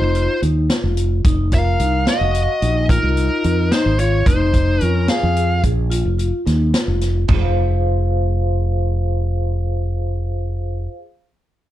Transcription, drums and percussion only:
0.15 closed hi-hat medium
0.43 closed hi-hat medium
0.70 snare loud
0.70 closed hi-hat medium
0.97 closed hi-hat medium
1.25 kick loud
1.25 closed hi-hat medium
1.52 kick medium
1.52 snare soft
1.52 closed hi-hat medium
1.80 closed hi-hat medium
2.07 snare loud
2.07 closed hi-hat medium
2.35 closed hi-hat medium
2.62 closed hi-hat medium
2.89 kick loud
2.89 closed hi-hat medium
3.17 closed hi-hat medium
3.44 closed hi-hat medium
3.72 snare loud
3.72 closed hi-hat medium
3.99 closed hi-hat medium
4.26 kick medium
4.26 closed hi-hat medium
4.54 kick medium
4.54 closed hi-hat medium
4.81 closed hi-hat medium
5.08 snare loud
5.08 closed hi-hat medium
5.36 closed hi-hat medium
5.63 kick medium
5.63 closed hi-hat medium
5.91 closed hi-hat medium
6.19 closed hi-hat medium
6.47 snare soft
6.47 closed hi-hat medium
6.74 snare loud
6.74 closed hi-hat medium
7.01 snare soft
7.01 closed hi-hat medium
7.28 kick medium
7.28 floor tom medium
7.28 china medium

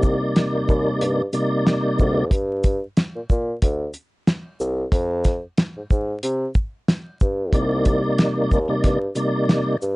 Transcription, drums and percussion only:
0.03 kick medium
0.03 shaker medium
0.36 snare loud
0.36 closed hi-hat medium
0.69 kick medium
0.69 shaker soft
1.01 closed hi-hat medium
1.33 closed hi-hat medium
1.33 shaker soft
1.67 snare loud
1.67 closed hi-hat medium
1.99 kick medium
1.99 shaker medium
2.31 kick loud
2.31 closed hi-hat loud
2.64 kick medium
2.64 closed hi-hat medium
2.64 shaker medium
2.97 snare loud
2.97 closed hi-hat medium
3.30 kick medium
3.30 shaker medium
3.62 kick medium
3.62 closed hi-hat medium
3.94 closed hi-hat soft
3.94 shaker soft
4.27 snare loud
4.27 closed hi-hat medium
4.60 shaker medium
4.92 kick loud
4.92 closed hi-hat loud
5.24 kick medium
5.24 snare soft
5.24 closed hi-hat medium
5.24 shaker medium
5.58 snare loud
5.58 closed hi-hat medium
5.91 kick medium
5.91 shaker soft
6.23 closed hi-hat medium
6.55 kick medium
6.55 shaker medium
6.88 snare loud
6.88 closed hi-hat medium
7.21 kick medium
7.21 shaker medium
7.53 kick loud
7.53 closed hi-hat loud
7.85 kick medium
7.85 closed hi-hat medium
7.85 shaker medium
8.18 snare loud
8.18 closed hi-hat medium
8.51 kick medium
8.51 shaker soft
8.84 kick medium
8.84 snare soft
8.84 closed hi-hat medium
9.16 closed hi-hat medium
9.16 shaker soft
9.49 snare loud
9.49 closed hi-hat medium
9.82 shaker medium

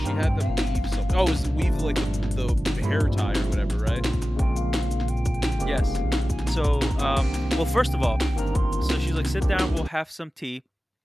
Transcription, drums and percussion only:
0.06 closed hi-hat medium
0.06 cabasa medium
0.23 kick loud
0.23 closed hi-hat medium
0.40 snare soft
0.40 closed hi-hat medium
0.40 cabasa medium
0.58 snare loud
0.58 closed hi-hat medium
0.67 closed hi-hat soft
0.67 cabasa soft
0.75 kick medium
0.75 closed hi-hat medium
0.75 cabasa medium
0.84 snare soft
0.92 snare soft
0.92 closed hi-hat medium
1.01 cabasa soft
1.10 kick loud
1.10 closed hi-hat medium
1.10 cabasa medium
1.19 closed hi-hat soft
1.27 snare loud
1.27 closed hi-hat medium
1.36 kick medium
1.36 closed hi-hat soft
1.36 cabasa soft
1.44 snare soft
1.44 closed hi-hat medium
1.44 cabasa medium
1.62 kick loud
1.62 closed hi-hat medium
1.79 closed hi-hat medium
1.79 cabasa medium
1.96 snare loud
1.96 closed hi-hat loud
2.05 closed hi-hat soft
2.14 closed hi-hat medium
2.14 cabasa medium
2.23 snare soft
2.31 closed hi-hat medium
2.40 cabasa soft
2.48 kick loud
2.48 closed hi-hat medium
2.48 cabasa medium
2.57 closed hi-hat soft
2.66 snare loud
2.66 closed hi-hat medium
2.75 closed hi-hat soft
2.75 cabasa soft
2.83 closed hi-hat medium
2.83 cabasa medium
3.00 kick loud
3.00 closed hi-hat loud
3.18 snare soft
3.18 closed hi-hat medium
3.18 cabasa medium
3.35 snare loud
3.35 closed hi-hat medium
3.44 closed hi-hat soft
3.52 kick medium
3.52 closed hi-hat medium
3.52 cabasa medium
3.70 snare soft
3.70 closed hi-hat medium
3.79 cabasa soft
3.87 kick loud
3.87 closed hi-hat medium
3.87 cabasa medium
3.96 closed hi-hat soft
4.04 snare loud
4.04 closed hi-hat medium
4.13 kick medium
4.13 closed hi-hat soft
4.13 cabasa soft
4.22 snare soft
4.22 closed hi-hat medium
4.22 cabasa medium
4.39 kick loud
4.39 closed hi-hat loud
4.56 closed hi-hat medium
4.56 cabasa medium
4.74 snare loud
4.74 closed hi-hat loud
4.83 closed hi-hat soft
4.91 closed hi-hat medium
4.91 cabasa medium
5.00 snare soft
5.08 closed hi-hat medium
5.17 cabasa soft
5.26 kick loud
5.26 closed hi-hat medium
5.26 cabasa medium
5.34 closed hi-hat soft
5.43 snare loud
5.43 closed hi-hat loud
5.52 closed hi-hat soft
5.52 cabasa soft
5.60 closed hi-hat medium
5.60 cabasa medium
5.78 kick loud
5.78 closed hi-hat loud
5.87 cabasa soft
5.95 snare soft
5.95 closed hi-hat medium
5.95 cabasa medium
6.12 snare loud
6.12 closed hi-hat loud
6.21 closed hi-hat soft
6.30 kick medium
6.30 closed hi-hat medium
6.30 cabasa medium
6.39 snare soft
6.39 closed hi-hat soft
6.47 snare soft
6.47 closed hi-hat loud
6.56 cabasa soft
6.64 kick loud
6.64 closed hi-hat medium
6.64 cabasa medium
6.73 closed hi-hat soft
6.82 snare loud
6.82 closed hi-hat loud
6.91 kick medium
6.91 closed hi-hat soft
6.91 cabasa soft
6.99 snare soft
6.99 closed hi-hat medium
6.99 cabasa medium
7.17 kick loud
7.17 closed hi-hat loud
7.17 crash loud
7.34 snare soft
7.34 closed hi-hat medium
7.34 cabasa medium
7.51 snare loud
7.51 closed hi-hat loud
7.60 cabasa soft
7.69 closed hi-hat medium
7.69 cabasa medium
7.78 closed hi-hat soft
7.86 closed hi-hat loud
8.03 kick loud
8.03 closed hi-hat medium
8.03 cabasa medium
8.21 snare loud
8.21 closed hi-hat loud
8.38 closed hi-hat medium
8.38 cabasa medium
8.47 cabasa soft
8.55 kick loud
8.55 closed hi-hat loud
8.73 closed hi-hat medium
8.73 cabasa medium
8.90 snare loud
8.90 closed hi-hat loud
8.99 cabasa soft
9.07 closed hi-hat medium
9.07 cabasa medium
9.16 snare soft
9.16 closed hi-hat soft
9.25 snare medium
9.25 closed hi-hat medium
9.42 kick loud
9.42 closed hi-hat medium
9.42 cabasa medium
9.59 snare loud
9.59 closed hi-hat loud
9.68 kick medium
9.77 snare soft
9.77 closed hi-hat medium
9.77 cabasa medium

